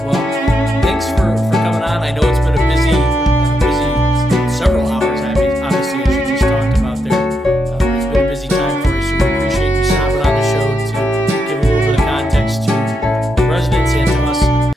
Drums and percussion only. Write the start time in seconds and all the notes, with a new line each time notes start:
0.12 snare, shaker
0.32 shaker
0.48 kick, shaker
0.67 shaker
0.83 kick, shaker
1.04 shaker
1.17 kick, shaker
1.37 shaker
1.52 snare, shaker
1.73 snare, shaker
1.87 shaker
2.07 shaker
2.22 kick, shaker
2.42 shaker
2.57 kick, shaker
2.76 shaker
2.92 snare, shaker
3.11 shaker
3.26 kick
3.45 shaker
3.60 kick, shaker
3.81 shaker
4.15 shaker
4.30 snare, shaker
4.50 snare, shaker
4.66 kick, shaker
4.85 shaker
5.01 shaker
5.20 shaker
5.35 kick, shaker
5.55 shaker
5.70 snare, shaker
5.90 shaker
6.06 kick
6.25 shaker
6.41 kick, shaker
6.61 shaker
6.75 kick, shaker
6.96 shaker
7.11 snare, shaker
7.31 shaker
7.66 shaker
7.80 kick, shaker
8.00 shaker
8.15 kick
8.35 shaker
8.50 snare, tambourine, shaker
8.69 shaker
8.85 kick, shaker
9.04 shaker
9.20 kick, shaker
9.40 shaker
9.54 shaker
9.75 shaker
9.89 snare, tambourine, shaker
10.10 shaker
10.24 kick, shaker
10.45 shaker
10.60 shaker
10.79 shaker
10.95 shaker
11.13 shaker
11.28 snare, tambourine, shaker
11.48 shaker
11.63 kick, shaker
11.82 shaker
11.98 kick, shaker
12.18 shaker
12.33 kick, shaker
12.53 shaker
12.67 snare, tambourine, shaker
12.87 snare, shaker
13.23 shaker
13.37 kick, shaker
13.57 shaker
13.72 kick, shaker
13.91 shaker
14.06 snare, tambourine, shaker
14.26 shaker
14.42 kick
14.62 shaker